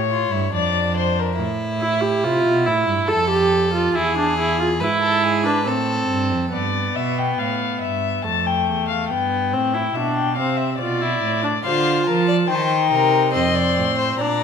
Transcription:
0.00 0.31 A2 medium
0.00 0.54 C#5 medium
0.11 0.33 F4 medium
0.32 0.53 G2 medium
0.32 0.52 E4 medium
0.53 1.40 F2 medium
0.53 1.36 D4 medium
0.53 0.96 D5 medium
0.97 1.21 C5 medium
1.20 1.40 A#4 medium
1.37 2.26 A2 medium
1.37 3.05 E4 medium
1.81 2.02 E4 medium
2.01 2.25 G4 medium
2.24 2.44 C3 medium
2.24 2.67 F4 loud
2.45 2.69 B2 medium
2.66 2.87 A2 medium
2.66 3.10 E4 medium
2.88 2.96 G2 medium
3.08 3.94 F2 medium
3.08 3.29 A4 medium
3.08 3.93 A4 medium
3.30 3.72 G4 medium
3.73 3.97 F4 medium
3.95 4.82 E2 medium
3.95 4.17 E4 loud
3.95 4.82 G#4 medium
4.18 4.38 D4 medium
4.39 4.59 E4 medium
4.60 4.68 F4 medium
4.80 5.67 G#2 medium
4.80 5.44 E4 medium
4.80 5.02 B4 medium
5.02 5.25 A4 medium
5.24 5.47 G#4 medium
5.45 5.66 D4 medium
5.45 5.69 B4 medium
5.66 6.08 A2 medium
5.66 6.51 C4 medium
5.66 6.53 A4 medium
6.08 6.32 G2 medium
6.31 6.53 F2 medium
6.53 6.93 G2 medium
6.53 8.26 B3 medium
6.53 6.97 D5 medium
6.96 7.38 B2 medium
6.96 7.20 E5 medium
7.18 7.40 G5 medium
7.38 7.81 A2 medium
7.38 7.80 F5 medium
7.81 8.24 G2 medium
7.81 8.23 E5 medium
8.24 8.69 F2 medium
8.24 9.12 A3 medium
8.24 8.48 A5 medium
8.46 8.88 G5 medium
8.68 9.10 E2 medium
8.88 9.09 F5 medium
9.09 9.54 G2 medium
9.09 9.55 B3 medium
9.09 9.96 G5 medium
9.53 9.94 A2 medium
9.53 9.75 C4 medium
9.74 9.97 E4 medium
9.94 10.39 B2 medium
9.94 10.38 D4 medium
9.94 10.16 E5 medium
10.16 10.36 G5 medium
10.36 10.80 C3 medium
10.36 10.80 C4 medium
10.36 10.58 F5 medium
10.57 10.78 E5 medium
10.79 11.22 B2 medium
10.79 11.03 F4 medium
10.79 11.62 D5 medium
11.02 11.43 E4 medium
11.23 11.64 A2 medium
11.43 11.51 D4 medium
11.65 12.06 D3 medium
11.65 12.48 F4 medium
11.65 12.09 C5 medium
11.65 12.06 F5 medium
12.06 12.49 F3 medium
12.06 12.27 A#4 medium
12.06 12.49 A5 medium
12.28 12.36 D5 medium
12.47 12.91 D#3 medium
12.47 13.33 D#4 medium
12.47 12.90 C5 medium
12.47 12.56 G5 medium
12.54 12.63 A5 medium
12.61 13.33 G5 medium
12.91 13.36 C3 medium
12.91 13.33 A#4 medium
13.33 13.79 F2 medium
13.33 14.22 C4 medium
13.33 13.57 D#5 medium
13.33 14.18 C6 medium
13.55 13.98 D5 medium
13.78 14.20 A2 medium
13.98 14.20 C5 medium
14.20 14.43 A#2 medium
14.20 14.43 D4 medium
14.20 14.43 D5 medium
14.20 14.43 A#5 medium

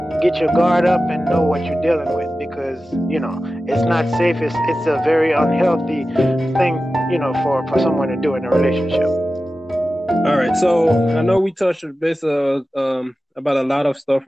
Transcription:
0.00 1.27 D#2 medium
0.00 1.33 F#4 medium
0.00 1.33 A#4 medium
0.00 0.11 D#5 medium
0.00 0.48 F5 medium
0.00 0.13 F#5 medium
0.11 0.48 D#5 medium
0.48 0.90 F5 medium
0.52 1.28 F#3 soft
0.52 1.28 A#3 soft
0.52 1.28 D#4 soft
0.87 1.30 F#5 medium
1.26 2.08 C5 medium
1.26 1.66 F5 medium
1.30 3.71 F2 medium
1.30 2.08 A4 soft
1.66 2.10 D#5 medium
2.06 3.28 A4 soft
2.06 3.28 C5 soft
2.06 3.26 F5 medium
2.92 3.72 F3 soft
2.92 3.72 A3 soft
2.92 3.73 C4 soft
3.71 6.15 A#2 medium
3.71 4.94 A#4 soft
3.71 4.94 C#5 medium
3.71 4.16 F5 medium
4.13 4.53 A5 medium
4.54 4.98 A#5 medium
4.95 5.38 F#5 medium
5.37 6.16 F3 soft
5.37 6.17 A#3 soft
5.37 6.17 C#4 soft
5.37 6.15 A#4 soft
5.37 6.15 C#5 medium
5.37 6.14 F5 medium
6.16 8.50 C3 medium
6.16 7.33 G4 medium
6.16 7.33 C5 medium
6.16 6.54 E5 medium
6.55 6.98 G5 medium
6.94 7.37 A5 medium
7.34 7.72 G5 medium
7.73 8.52 G3 soft
7.73 8.52 C4 soft
7.73 8.52 E4 soft
7.73 8.50 G4 medium
7.73 8.50 C5 medium
7.73 8.55 E5 medium
8.52 10.84 F2 medium
8.52 9.68 D#4 medium
8.52 8.92 A4 medium
8.52 8.92 C5 medium
8.91 10.07 A4 medium
8.91 10.07 C5 medium
8.91 9.68 D#5 medium
9.69 10.11 D#5 medium
10.09 10.86 F3 soft
10.09 10.86 A3 soft
10.09 10.86 D#4 medium
10.09 10.50 F5 medium
10.48 10.89 F#5 medium
10.87 11.38 A#2 medium
10.87 11.38 A#4 medium
10.87 11.38 C#5 medium
10.87 11.38 F5 medium

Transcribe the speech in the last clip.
get your guard up and know what you're dealing with because you know it's not safe. It's it's a very unhealthy thing you know for for someone to do in a relationship. All right, so I know we touched bit uh, um, about a lot of stuff